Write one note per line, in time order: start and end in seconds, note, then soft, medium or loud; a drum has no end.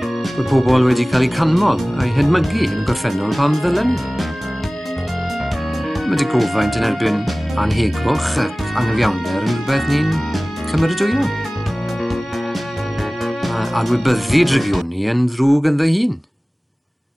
0.00 2.39 A#2 medium
0.00 0.22 A#2 medium
0.00 2.39 A#3 soft
0.00 2.40 C#4 medium
0.00 2.40 F4 soft
0.00 0.28 F4 medium
0.00 1.34 C#5 medium
0.00 closed hi-hat soft
0.25 snare loud
0.25 closed hi-hat medium
0.45 0.65 G#1 medium
0.45 0.71 C#4 medium
0.45 snare soft
0.45 closed hi-hat medium
0.69 0.78 G#2 medium
0.69 kick medium
0.69 closed hi-hat medium
0.90 1.00 A#2 medium
0.90 1.16 C#4 medium
0.90 closed hi-hat soft
1.12 1.71 A#1 medium
1.12 snare medium
1.12 closed hi-hat medium
1.35 1.60 C4 medium
1.35 closed hi-hat medium
1.57 closed hi-hat medium
1.78 1.98 A#1 medium
1.78 2.04 A#3 medium
1.78 2.02 G#4 medium
1.78 closed hi-hat medium
2.00 2.20 G#1 medium
2.00 2.24 A#4 medium
2.00 kick loud
2.00 closed hi-hat medium
2.22 2.42 F1 medium
2.22 2.35 D#4 medium
2.22 2.39 G#4 medium
2.22 kick medium
2.22 closed hi-hat medium
2.37 2.45 C#5 medium
2.42 2.54 F1 medium
2.42 5.46 F3 medium
2.42 5.47 C4 medium
2.42 2.69 D#4 medium
2.42 5.48 G#4 soft
2.42 2.89 C5 medium
2.42 5.48 D#5 medium
2.42 kick medium
2.42 closed hi-hat medium
2.54 2.64 F1 medium
2.66 2.86 G#1 medium
2.66 closed hi-hat medium
2.87 3.00 C4 medium
2.87 3.32 A#4 medium
2.87 kick loud
2.87 closed hi-hat medium
3.10 3.22 D#4 medium
3.10 closed hi-hat medium
3.31 3.44 D#4 medium
3.31 3.78 G#4 medium
3.31 snare loud
3.31 closed hi-hat medium
3.52 3.78 F4 medium
3.52 closed hi-hat medium
3.65 3.84 C2 medium
3.75 4.21 A#4 medium
3.75 closed hi-hat medium
3.86 3.96 F1 medium
3.97 4.17 C2 medium
3.97 closed hi-hat soft
4.19 4.29 D#2 medium
4.19 4.45 D#4 medium
4.19 4.61 C5 medium
4.19 snare loud
4.19 closed hi-hat medium
4.41 4.61 C2 medium
4.41 closed hi-hat medium
4.62 4.76 D#4 medium
4.62 5.09 D#5 medium
4.62 kick medium
4.62 closed hi-hat medium
4.85 5.11 C4 medium
4.85 closed hi-hat medium
4.96 5.06 F1 medium
5.07 5.27 F1 medium
5.07 5.55 F5 medium
5.07 closed hi-hat medium
5.30 5.55 A#3 medium
5.30 closed hi-hat medium
5.40 5.50 C#2 medium
5.50 5.81 D#2 medium
5.50 8.54 D#3 medium
5.50 8.55 F#3 medium
5.50 8.56 C#4 medium
5.50 8.54 D#4 medium
5.50 5.98 C#5 medium
5.50 kick loud
5.50 closed hi-hat medium
5.73 5.86 C4 medium
5.73 closed hi-hat medium
5.84 6.04 D#3 medium
5.95 6.08 C#4 medium
5.95 6.17 F#5 medium
5.95 kick medium
5.95 closed hi-hat medium
6.17 6.37 D#3 medium
6.17 6.43 F#4 medium
6.17 7.46 F5 loud
6.17 closed hi-hat medium
6.40 snare medium
6.40 closed hi-hat medium
6.60 6.80 C#2 medium
6.60 6.87 D#4 medium
6.60 closed hi-hat medium
6.83 6.93 C3 medium
6.83 closed hi-hat medium
7.05 7.15 D#3 medium
7.05 7.31 D#4 medium
7.05 snare soft
7.05 closed hi-hat soft
7.27 8.05 D#2 medium
7.27 snare loud
7.27 closed hi-hat medium
7.50 7.75 C4 medium
7.50 closed hi-hat medium
7.71 kick loud
7.71 closed hi-hat medium
7.93 8.19 A#3 medium
7.93 8.38 F4 medium
7.93 closed hi-hat medium
8.15 8.34 D#2 medium
8.15 closed hi-hat medium
8.36 8.46 D#3 medium
8.36 8.50 D#4 medium
8.36 8.50 G#4 medium
8.36 closed hi-hat medium
8.50 8.62 G#4 medium
8.57 8.68 G#1 medium
8.57 11.61 G#3 medium
8.57 11.63 C#4 medium
8.57 11.62 D#4 medium
8.57 8.85 D#4 medium
8.57 11.62 F#4 medium
8.57 8.96 F#4 loud
8.57 kick loud
8.57 closed hi-hat medium
8.69 8.79 G#1 medium
8.79 8.99 C#2 medium
8.79 closed hi-hat medium
8.95 9.05 C5 medium
9.03 9.15 C#4 medium
9.03 9.49 A#4 medium
9.03 kick medium
9.03 closed hi-hat medium
9.24 9.37 D#4 medium
9.24 snare soft
9.24 closed hi-hat medium
9.47 9.60 D#4 medium
9.47 9.69 G#4 medium
9.47 snare loud
9.47 closed hi-hat medium
9.68 10.14 F#4 medium
9.68 9.94 F5 medium
9.68 closed hi-hat medium
9.78 9.98 D#2 medium
9.90 closed hi-hat medium
10.01 10.11 G#1 medium
10.12 10.32 D#2 medium
10.12 10.35 A#4 medium
10.12 closed hi-hat medium
10.34 10.44 F#1 medium
10.34 10.60 D#4 medium
10.34 10.78 G#4 medium
10.34 snare medium
10.34 closed hi-hat medium
10.56 10.76 D#2 medium
10.56 closed hi-hat medium
10.78 10.91 D#4 medium
10.78 11.24 F#4 medium
10.78 kick loud
10.78 closed hi-hat medium
11.00 11.26 C4 medium
11.00 closed hi-hat medium
11.12 11.21 G#1 medium
11.22 11.42 G#1 medium
11.22 11.47 A#4 medium
11.22 closed hi-hat medium
11.44 11.70 A#3 medium
11.44 11.69 G#4 medium
11.44 closed hi-hat soft
11.56 11.65 G#1 medium
11.63 11.96 A#1 medium
11.63 14.68 A#2 medium
11.63 14.68 A#3 medium
11.63 14.69 F4 medium
11.63 14.69 C#5 medium
11.63 kick loud
11.63 closed hi-hat medium
11.67 14.07 C#4 medium
11.88 12.01 C4 medium
11.88 closed hi-hat medium
11.99 12.19 A#2 medium
12.10 12.23 C#4 medium
12.10 kick loud
12.10 closed hi-hat medium
12.32 12.52 A#2 medium
12.32 12.58 F4 medium
12.32 closed hi-hat medium
12.55 snare medium
12.55 closed hi-hat medium
12.77 12.96 G#1 medium
12.77 13.02 C#4 medium
12.77 closed hi-hat medium
12.98 13.08 G#2 medium
12.98 kick medium
12.98 closed hi-hat medium
13.21 13.30 A#2 medium
13.21 13.46 C#4 medium
13.21 closed hi-hat medium
13.43 14.20 A#1 medium
13.43 snare loud
13.43 closed hi-hat medium
13.64 13.89 C5 medium
13.64 closed hi-hat medium
13.86 closed hi-hat medium
14.08 14.33 A#3 medium
14.08 14.31 F4 medium
14.08 closed hi-hat medium
14.29 14.49 A#1 medium
14.29 14.52 G#4 medium
14.29 kick loud
14.29 snare medium
14.45 snare medium
14.50 14.61 A#2 medium
14.50 14.65 D#4 medium
14.50 14.74 F#4 medium
14.59 snare medium
14.72 14.82 F2 medium
14.72 14.82 C3 soft
14.72 14.82 D#3 medium
14.72 14.82 D#4 medium
14.72 14.82 G#4 medium
14.72 14.82 A#4 medium
14.72 14.82 D#5 medium
14.72 kick loud
14.72 crash medium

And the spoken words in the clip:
bod pobl wedi cael eu canmol a'u hedmygu yn y gorffennol pam ddylen nhw ddim. Mae dy gofaint yn erbyn anhegwch ac anghyfiawnder yn rhywbeth ni'n cymeradwyo. Mae anwybyddu drigioni yn ddrwg yn ddy hun.